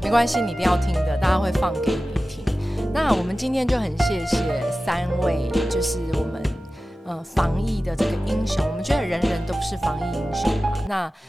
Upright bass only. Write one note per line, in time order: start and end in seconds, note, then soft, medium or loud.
0.02 0.61 A1 medium
0.64 1.22 C2 medium
1.24 1.83 D2 loud
1.86 2.44 F#1 medium
2.47 3.06 G1 medium
3.09 3.67 A#1 medium
3.69 4.27 A1 loud
4.31 4.89 B1 medium
4.93 5.51 C2 medium
5.54 6.12 A#1 loud
6.14 6.72 D2 medium
7.37 7.95 F1 medium
7.99 8.57 G1 medium
8.59 9.18 A1 medium
9.21 9.79 A1 loud
9.83 10.41 A#1 medium
10.44 10.87 G#1 medium